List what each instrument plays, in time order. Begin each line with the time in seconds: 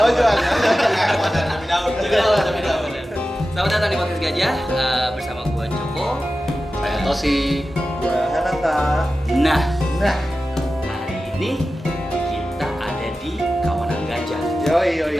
Already playing: upright bass C2, steel-string acoustic guitar C3 E3 A#3 C4 E4
0.06 cuban tres G4, high conga
0.32 high conga, claves
0.57 upright bass G2, steel-string acoustic guitar E3 A#3 C4 E4, cuban tres E4, high conga
0.83 muted steel-string acoustic guitar stroke, high conga
1.09 steel-string acoustic guitar E3 A#3 C4 E4, cuban tres A#4, high conga, claves
1.34 upright bass F2, steel-string acoustic guitar E3 A#3 C4 E4, high conga
1.61 cuban tres F5
1.86 steel-string acoustic guitar C3 F3 G#3 C4 G4, high conga, claves
2.11 high conga
2.37 high conga
2.62 upright bass C2, steel-string acoustic guitar F3 G#3 C4 G4, cuban tres F4, high conga
2.88 muted steel-string acoustic guitar stroke, high conga, claves
3.14 upright bass E2, steel-string acoustic guitar F3 G#3 C4 G4, high conga
3.39 upright bass F2, steel-string acoustic guitar G#3 C4 G4, high conga
3.65 cuban tres C5, high conga, claves
3.91 steel-string acoustic guitar C3 F3 G#3 C4 F4, cuban tres F4, high conga
4.16 high conga
4.42 cuban tres G#4, high conga, claves
4.68 upright bass C2, steel-string acoustic guitar F3 G#3 C4 F4, cuban tres C5, high conga
4.94 steel-string acoustic guitar F3 G#3 C4 F4, high conga
5.19 cuban tres F4, high conga, claves
5.45 upright bass C#2, muted steel-string acoustic guitar stroke, high conga
5.71 steel-string acoustic guitar F3 G#3 C4 F4, cuban tres G#4, high conga
5.97 steel-string acoustic guitar C#3 F3 G#3 C#4 F4, high conga, claves
6.22 cuban tres F4, high conga
6.48 high conga
6.73 upright bass G#1, steel-string acoustic guitar F3 G#3 C#4 F4, cuban tres G#4, high conga
6.98 steel-string acoustic guitar F3 G#3 C#4 F4, cuban tres F5, high conga, low conga, claves
7.24 upright bass G#1, cuban tres C#5, high conga
7.50 upright bass A#1, muted steel-string acoustic guitar stroke, high conga
7.76 steel-string acoustic guitar F3 G#3 C#4 F4, cuban tres F5, high conga, claves
8.01 steel-string acoustic guitar F3 A#3 C#4 F4 C5, cuban tres F4, high conga
8.27 high conga
8.52 cuban tres A#4, high conga, claves
8.77 upright bass C#2, steel-string acoustic guitar A#3 C#4 F4 C5, cuban tres C5, high conga
9.03 steel-string acoustic guitar A#3 C#4 F4 C5, high conga
9.29 cuban tres F4, high conga, claves
9.54 upright bass C2, muted steel-string acoustic guitar stroke, high conga
9.80 steel-string acoustic guitar A#3 C#4 F4 C5, cuban tres G4, high conga
10.05 steel-string acoustic guitar C3 E3 G3 C4 E4, high conga, claves
10.32 cuban tres E4, high conga
10.57 high conga
10.82 upright bass G2, steel-string acoustic guitar E3 G3 C4 E4, cuban tres G4, high conga
11.08 steel-string acoustic guitar E3 G3 C4 E4, cuban tres E5, high conga, low conga, claves
11.33 upright bass G2, cuban tres C5, high conga, low conga
11.58 upright bass F2, muted steel-string acoustic guitar stroke, high conga
11.85 steel-string acoustic guitar E3 G3 C4 E4, cuban tres F5, high conga, claves
12.10 steel-string acoustic guitar C3 F3 G#3 C4 F4, cuban tres F4, high conga
12.37 high conga
12.62 cuban tres G#4, high conga, claves
12.87 upright bass C2, steel-string acoustic guitar F3 G#3 C4 F4, cuban tres C5, high conga
13.13 steel-string acoustic guitar F3 G#3 C4 F4, high conga
13.38 cuban tres F4, high conga, claves
13.64 upright bass D#2, muted steel-string acoustic guitar stroke, high conga
13.89 steel-string acoustic guitar F3 G#3 C4 F4, cuban tres A#4, high conga
14.15 steel-string acoustic guitar D#3 A#3 D#4 F4 A#4, high conga, claves
14.41 cuban tres F4, high conga
14.66 high conga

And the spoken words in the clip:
Oh. Nabi Daud. Tapi Daud, tapi Daud, bener. Selamat datang di podcast Gajah eh, bersama gua Coko. Saya Tosi. Gua Hananta. Nah, Nah, hari ini kita ada di kawanan gajah. yoi yoi.